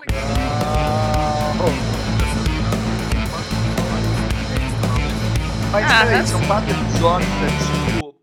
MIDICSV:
0, 0, Header, 1, 6, 480
1, 0, Start_track
1, 0, Key_signature, 0, "minor"
1, 0, Tempo, 526316
1, 82, Time_signature, 4, 2, 24, 8
1, 7304, End_track
2, 0, Start_track
2, 0, Title_t, "Distorted electric guitar"
2, 0, Program_c, 0, 30
2, 84, Note_on_c, 0, 45, 112
2, 196, Note_off_c, 0, 45, 0
2, 213, Note_on_c, 0, 45, 72
2, 324, Note_off_c, 0, 45, 0
2, 328, Note_on_c, 0, 48, 102
2, 438, Note_off_c, 0, 48, 0
2, 451, Note_on_c, 0, 45, 78
2, 559, Note_off_c, 0, 45, 0
2, 570, Note_on_c, 0, 45, 67
2, 682, Note_off_c, 0, 45, 0
2, 686, Note_on_c, 0, 50, 97
2, 797, Note_off_c, 0, 50, 0
2, 812, Note_on_c, 0, 45, 75
2, 922, Note_off_c, 0, 45, 0
2, 933, Note_on_c, 0, 45, 71
2, 1040, Note_off_c, 0, 45, 0
2, 1044, Note_on_c, 0, 51, 116
2, 1155, Note_off_c, 0, 51, 0
2, 1158, Note_on_c, 0, 45, 71
2, 1263, Note_off_c, 0, 45, 0
2, 1274, Note_on_c, 0, 45, 69
2, 1389, Note_off_c, 0, 45, 0
2, 1400, Note_on_c, 0, 45, 66
2, 1513, Note_off_c, 0, 45, 0
2, 1516, Note_on_c, 0, 48, 101
2, 1632, Note_off_c, 0, 48, 0
2, 1637, Note_on_c, 0, 45, 77
2, 1753, Note_off_c, 0, 45, 0
2, 1764, Note_on_c, 0, 45, 79
2, 1871, Note_off_c, 0, 45, 0
2, 1882, Note_on_c, 0, 45, 72
2, 1995, Note_off_c, 0, 45, 0
2, 1998, Note_on_c, 0, 50, 96
2, 2113, Note_off_c, 0, 50, 0
2, 2125, Note_on_c, 0, 45, 78
2, 2240, Note_off_c, 0, 45, 0
2, 2243, Note_on_c, 0, 51, 110
2, 2356, Note_off_c, 0, 51, 0
2, 2369, Note_on_c, 0, 45, 79
2, 2482, Note_off_c, 0, 45, 0
2, 2493, Note_on_c, 0, 45, 73
2, 2595, Note_off_c, 0, 45, 0
2, 2606, Note_on_c, 0, 45, 74
2, 2713, Note_off_c, 0, 45, 0
2, 2724, Note_on_c, 0, 45, 73
2, 2824, Note_off_c, 0, 45, 0
2, 2834, Note_on_c, 0, 45, 96
2, 2950, Note_off_c, 0, 45, 0
2, 3200, Note_on_c, 0, 45, 74
2, 3313, Note_off_c, 0, 45, 0
2, 3324, Note_on_c, 0, 45, 65
2, 3432, Note_off_c, 0, 45, 0
2, 3443, Note_on_c, 0, 45, 72
2, 3553, Note_off_c, 0, 45, 0
2, 3564, Note_on_c, 0, 45, 79
2, 3756, Note_off_c, 0, 45, 0
2, 3804, Note_on_c, 0, 45, 72
2, 3905, Note_off_c, 0, 45, 0
2, 3915, Note_on_c, 0, 45, 112
2, 4022, Note_off_c, 0, 45, 0
2, 4032, Note_on_c, 0, 45, 81
2, 4142, Note_off_c, 0, 45, 0
2, 4146, Note_on_c, 0, 48, 111
2, 4267, Note_off_c, 0, 48, 0
2, 4274, Note_on_c, 0, 45, 73
2, 4390, Note_off_c, 0, 45, 0
2, 4401, Note_on_c, 0, 45, 69
2, 4511, Note_off_c, 0, 45, 0
2, 4515, Note_on_c, 0, 50, 92
2, 4632, Note_off_c, 0, 50, 0
2, 4639, Note_on_c, 0, 45, 72
2, 4750, Note_off_c, 0, 45, 0
2, 4761, Note_on_c, 0, 45, 73
2, 4875, Note_off_c, 0, 45, 0
2, 4879, Note_on_c, 0, 51, 107
2, 4993, Note_off_c, 0, 51, 0
2, 4997, Note_on_c, 0, 45, 79
2, 5108, Note_off_c, 0, 45, 0
2, 5119, Note_on_c, 0, 45, 72
2, 5224, Note_off_c, 0, 45, 0
2, 5235, Note_on_c, 0, 45, 65
2, 5350, Note_off_c, 0, 45, 0
2, 5354, Note_on_c, 0, 48, 96
2, 5471, Note_off_c, 0, 48, 0
2, 5479, Note_on_c, 0, 45, 78
2, 5582, Note_off_c, 0, 45, 0
2, 5593, Note_on_c, 0, 45, 79
2, 5708, Note_off_c, 0, 45, 0
2, 5719, Note_on_c, 0, 45, 72
2, 5838, Note_off_c, 0, 45, 0
2, 5842, Note_on_c, 0, 50, 104
2, 5955, Note_off_c, 0, 50, 0
2, 5959, Note_on_c, 0, 45, 78
2, 6079, Note_off_c, 0, 45, 0
2, 6083, Note_on_c, 0, 51, 104
2, 6196, Note_off_c, 0, 51, 0
2, 6209, Note_on_c, 0, 45, 73
2, 6312, Note_off_c, 0, 45, 0
2, 6323, Note_on_c, 0, 45, 73
2, 6414, Note_off_c, 0, 45, 0
2, 6425, Note_on_c, 0, 45, 71
2, 6552, Note_on_c, 0, 43, 97
2, 6554, Note_off_c, 0, 45, 0
2, 6791, Note_off_c, 0, 43, 0
2, 6799, Note_on_c, 0, 50, 101
2, 7149, Note_off_c, 0, 50, 0
2, 7153, Note_on_c, 0, 45, 99
2, 7269, Note_off_c, 0, 45, 0
2, 7273, Note_on_c, 0, 50, 96
2, 7304, Note_off_c, 0, 50, 0
2, 7304, End_track
3, 0, Start_track
3, 0, Title_t, "Fingered electric bass"
3, 0, Program_c, 1, 33
3, 82, Note_on_c, 1, 33, 102
3, 194, Note_off_c, 1, 33, 0
3, 206, Note_on_c, 1, 33, 74
3, 316, Note_off_c, 1, 33, 0
3, 320, Note_on_c, 1, 36, 101
3, 433, Note_off_c, 1, 36, 0
3, 437, Note_on_c, 1, 33, 90
3, 551, Note_off_c, 1, 33, 0
3, 557, Note_on_c, 1, 33, 79
3, 671, Note_off_c, 1, 33, 0
3, 680, Note_on_c, 1, 38, 92
3, 791, Note_off_c, 1, 38, 0
3, 796, Note_on_c, 1, 33, 76
3, 909, Note_off_c, 1, 33, 0
3, 914, Note_on_c, 1, 33, 83
3, 1030, Note_off_c, 1, 33, 0
3, 1042, Note_on_c, 1, 39, 95
3, 1138, Note_off_c, 1, 39, 0
3, 1144, Note_on_c, 1, 33, 78
3, 1260, Note_off_c, 1, 33, 0
3, 1265, Note_on_c, 1, 33, 81
3, 1385, Note_off_c, 1, 33, 0
3, 1397, Note_on_c, 1, 33, 79
3, 1511, Note_off_c, 1, 33, 0
3, 1516, Note_on_c, 1, 36, 91
3, 1631, Note_off_c, 1, 36, 0
3, 1642, Note_on_c, 1, 33, 85
3, 1754, Note_off_c, 1, 33, 0
3, 1760, Note_on_c, 1, 33, 81
3, 1868, Note_off_c, 1, 33, 0
3, 1873, Note_on_c, 1, 33, 81
3, 1989, Note_off_c, 1, 33, 0
3, 2007, Note_on_c, 1, 38, 98
3, 2109, Note_off_c, 1, 38, 0
3, 2114, Note_on_c, 1, 33, 80
3, 2230, Note_off_c, 1, 33, 0
3, 2241, Note_on_c, 1, 39, 91
3, 2354, Note_off_c, 1, 39, 0
3, 2368, Note_on_c, 1, 33, 86
3, 2478, Note_off_c, 1, 33, 0
3, 2486, Note_on_c, 1, 33, 79
3, 2596, Note_off_c, 1, 33, 0
3, 2602, Note_on_c, 1, 33, 91
3, 2714, Note_off_c, 1, 33, 0
3, 2723, Note_on_c, 1, 33, 73
3, 2835, Note_off_c, 1, 33, 0
3, 2840, Note_on_c, 1, 33, 100
3, 2953, Note_off_c, 1, 33, 0
3, 3196, Note_on_c, 1, 33, 79
3, 3311, Note_off_c, 1, 33, 0
3, 3315, Note_on_c, 1, 33, 83
3, 3430, Note_off_c, 1, 33, 0
3, 3440, Note_on_c, 1, 33, 76
3, 3545, Note_off_c, 1, 33, 0
3, 3551, Note_on_c, 1, 33, 85
3, 3780, Note_off_c, 1, 33, 0
3, 3801, Note_on_c, 1, 33, 88
3, 3914, Note_off_c, 1, 33, 0
3, 3929, Note_on_c, 1, 33, 106
3, 4038, Note_off_c, 1, 33, 0
3, 4044, Note_on_c, 1, 33, 71
3, 4155, Note_off_c, 1, 33, 0
3, 4163, Note_on_c, 1, 36, 97
3, 4275, Note_off_c, 1, 36, 0
3, 4294, Note_on_c, 1, 33, 85
3, 4401, Note_off_c, 1, 33, 0
3, 4409, Note_on_c, 1, 33, 79
3, 4518, Note_off_c, 1, 33, 0
3, 4522, Note_on_c, 1, 38, 103
3, 4629, Note_off_c, 1, 38, 0
3, 4635, Note_on_c, 1, 33, 85
3, 4750, Note_off_c, 1, 33, 0
3, 4761, Note_on_c, 1, 33, 84
3, 4873, Note_off_c, 1, 33, 0
3, 4887, Note_on_c, 1, 39, 94
3, 4997, Note_off_c, 1, 39, 0
3, 5011, Note_on_c, 1, 33, 83
3, 5119, Note_off_c, 1, 33, 0
3, 5133, Note_on_c, 1, 33, 78
3, 5240, Note_off_c, 1, 33, 0
3, 5255, Note_on_c, 1, 33, 80
3, 5361, Note_off_c, 1, 33, 0
3, 5366, Note_on_c, 1, 36, 89
3, 5476, Note_off_c, 1, 36, 0
3, 5490, Note_on_c, 1, 33, 87
3, 5598, Note_off_c, 1, 33, 0
3, 5615, Note_on_c, 1, 33, 80
3, 5721, Note_off_c, 1, 33, 0
3, 5726, Note_on_c, 1, 33, 81
3, 5836, Note_off_c, 1, 33, 0
3, 5857, Note_on_c, 1, 38, 101
3, 5962, Note_off_c, 1, 38, 0
3, 5982, Note_on_c, 1, 33, 78
3, 6085, Note_off_c, 1, 33, 0
3, 6096, Note_on_c, 1, 39, 88
3, 6202, Note_off_c, 1, 39, 0
3, 6210, Note_on_c, 1, 33, 87
3, 6318, Note_off_c, 1, 33, 0
3, 6332, Note_on_c, 1, 33, 82
3, 6440, Note_off_c, 1, 33, 0
3, 6453, Note_on_c, 1, 33, 80
3, 6560, Note_off_c, 1, 33, 0
3, 6569, Note_on_c, 1, 31, 86
3, 6789, Note_off_c, 1, 31, 0
3, 6816, Note_on_c, 1, 38, 99
3, 7145, Note_off_c, 1, 38, 0
3, 7166, Note_on_c, 1, 33, 88
3, 7277, Note_off_c, 1, 33, 0
3, 7304, End_track
4, 0, Start_track
4, 0, Title_t, "Muted distorted electric guitar strokes"
4, 2961, Note_on_c, 9, 29, 59
4, 3052, Note_off_c, 9, 29, 0
4, 3082, Note_on_c, 9, 29, 65
4, 3173, Note_off_c, 9, 29, 0
4, 7304, End_track
5, 0, Start_track
5, 0, Title_t, "Muted fingered electric bass strokes"
5, 2965, Note_on_c, 9, 29, 42
5, 3057, Note_off_c, 9, 29, 0
5, 3087, Note_on_c, 9, 29, 41
5, 3178, Note_off_c, 9, 29, 0
5, 7304, End_track
6, 0, Start_track
6, 0, Title_t, "Drums"
6, 84, Note_on_c, 9, 36, 101
6, 84, Note_on_c, 9, 49, 87
6, 175, Note_off_c, 9, 36, 0
6, 175, Note_off_c, 9, 49, 0
6, 323, Note_on_c, 9, 36, 102
6, 323, Note_on_c, 9, 49, 58
6, 415, Note_off_c, 9, 36, 0
6, 415, Note_off_c, 9, 49, 0
6, 554, Note_on_c, 9, 49, 84
6, 558, Note_on_c, 9, 38, 115
6, 646, Note_off_c, 9, 49, 0
6, 649, Note_off_c, 9, 38, 0
6, 680, Note_on_c, 9, 36, 107
6, 771, Note_off_c, 9, 36, 0
6, 792, Note_on_c, 9, 49, 61
6, 883, Note_off_c, 9, 49, 0
6, 924, Note_on_c, 9, 38, 32
6, 1015, Note_off_c, 9, 38, 0
6, 1039, Note_on_c, 9, 49, 83
6, 1041, Note_on_c, 9, 36, 103
6, 1130, Note_off_c, 9, 49, 0
6, 1133, Note_off_c, 9, 36, 0
6, 1282, Note_on_c, 9, 49, 60
6, 1286, Note_on_c, 9, 38, 31
6, 1374, Note_off_c, 9, 49, 0
6, 1377, Note_off_c, 9, 38, 0
6, 1520, Note_on_c, 9, 49, 82
6, 1524, Note_on_c, 9, 38, 114
6, 1612, Note_off_c, 9, 49, 0
6, 1615, Note_off_c, 9, 38, 0
6, 1765, Note_on_c, 9, 49, 62
6, 1856, Note_off_c, 9, 49, 0
6, 2002, Note_on_c, 9, 49, 81
6, 2003, Note_on_c, 9, 36, 100
6, 2093, Note_off_c, 9, 49, 0
6, 2094, Note_off_c, 9, 36, 0
6, 2243, Note_on_c, 9, 36, 107
6, 2243, Note_on_c, 9, 49, 62
6, 2334, Note_off_c, 9, 36, 0
6, 2334, Note_off_c, 9, 49, 0
6, 2482, Note_on_c, 9, 49, 73
6, 2485, Note_on_c, 9, 38, 110
6, 2573, Note_off_c, 9, 49, 0
6, 2576, Note_off_c, 9, 38, 0
6, 2725, Note_on_c, 9, 49, 60
6, 2816, Note_off_c, 9, 49, 0
6, 2843, Note_on_c, 9, 36, 107
6, 2935, Note_off_c, 9, 36, 0
6, 2969, Note_on_c, 9, 49, 80
6, 3060, Note_off_c, 9, 49, 0
6, 3199, Note_on_c, 9, 49, 52
6, 3202, Note_on_c, 9, 38, 33
6, 3290, Note_off_c, 9, 49, 0
6, 3294, Note_off_c, 9, 38, 0
6, 3442, Note_on_c, 9, 49, 78
6, 3445, Note_on_c, 9, 38, 115
6, 3533, Note_off_c, 9, 49, 0
6, 3537, Note_off_c, 9, 38, 0
6, 3684, Note_on_c, 9, 49, 53
6, 3775, Note_off_c, 9, 49, 0
6, 3927, Note_on_c, 9, 36, 110
6, 3930, Note_on_c, 9, 49, 78
6, 4018, Note_off_c, 9, 36, 0
6, 4021, Note_off_c, 9, 49, 0
6, 4162, Note_on_c, 9, 49, 64
6, 4165, Note_on_c, 9, 36, 101
6, 4254, Note_off_c, 9, 49, 0
6, 4256, Note_off_c, 9, 36, 0
6, 4405, Note_on_c, 9, 49, 85
6, 4409, Note_on_c, 9, 38, 110
6, 4496, Note_off_c, 9, 49, 0
6, 4500, Note_off_c, 9, 38, 0
6, 4525, Note_on_c, 9, 36, 104
6, 4616, Note_off_c, 9, 36, 0
6, 4646, Note_on_c, 9, 49, 61
6, 4737, Note_off_c, 9, 49, 0
6, 4772, Note_on_c, 9, 38, 31
6, 4863, Note_off_c, 9, 38, 0
6, 4885, Note_on_c, 9, 49, 83
6, 4886, Note_on_c, 9, 36, 115
6, 4976, Note_off_c, 9, 49, 0
6, 4977, Note_off_c, 9, 36, 0
6, 5128, Note_on_c, 9, 49, 62
6, 5132, Note_on_c, 9, 38, 32
6, 5220, Note_off_c, 9, 49, 0
6, 5223, Note_off_c, 9, 38, 0
6, 5375, Note_on_c, 9, 49, 90
6, 5379, Note_on_c, 9, 38, 109
6, 5467, Note_off_c, 9, 49, 0
6, 5470, Note_off_c, 9, 38, 0
6, 5608, Note_on_c, 9, 49, 65
6, 5700, Note_off_c, 9, 49, 0
6, 5858, Note_on_c, 9, 38, 68
6, 5949, Note_off_c, 9, 38, 0
6, 6096, Note_on_c, 9, 38, 68
6, 6187, Note_off_c, 9, 38, 0
6, 6336, Note_on_c, 9, 38, 76
6, 6428, Note_off_c, 9, 38, 0
6, 6575, Note_on_c, 9, 38, 79
6, 6666, Note_off_c, 9, 38, 0
6, 6816, Note_on_c, 9, 38, 84
6, 6908, Note_off_c, 9, 38, 0
6, 6937, Note_on_c, 9, 38, 82
6, 7029, Note_off_c, 9, 38, 0
6, 7054, Note_on_c, 9, 38, 90
6, 7145, Note_off_c, 9, 38, 0
6, 7184, Note_on_c, 9, 38, 84
6, 7275, Note_off_c, 9, 38, 0
6, 7304, End_track
0, 0, End_of_file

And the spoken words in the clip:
que- gente, é legal. muito, muito, muito engraçado, tá? São quatro episódios e é isso, tá lá no Netflix. Mas Ah, peraí, arrasou. são quatro episódios, é tipo,